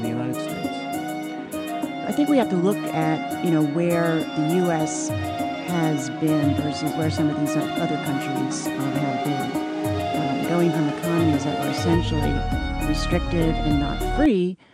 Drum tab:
SH |x-xxx-xxx-xxx-xx|x-xxx-xxx-xxx-xx|x-xxx-xxx-xxx-xx|x-xxx-xxx-xxx-xx|
T2 |----------------|----------------|--o--------o---o|----------------|
BD |----------------|----------------|----------------|----------------|

SH |x-xxx-xxx-xxx-xx|x-x-x-xxx-x-x-x-|
T2 |--o--------o---o|---------o------|
BD |----------------|o---o---o---o---|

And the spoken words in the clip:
the United States? I think we have to look at you know where the U.S. has been versus where some of these other countries uh, have been. Um, going from economies that were essentially restrictive and not free